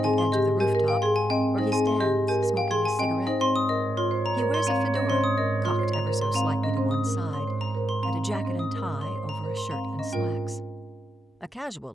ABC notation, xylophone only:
X:1
M:3/4
L:1/16
Q:1/4=107
K:Bbdor
V:1 name="Xylophone"
a c' e z a z g c' a g z e | a c' e z a z g c' a g z e | c' e' e z c' z b z c' b z e | c' e' e z c' z b z c' b z e |
z e' z2 c' z b z c' b z e | z e' z2 c' z b z c' b z e | g2 z8 z2 |]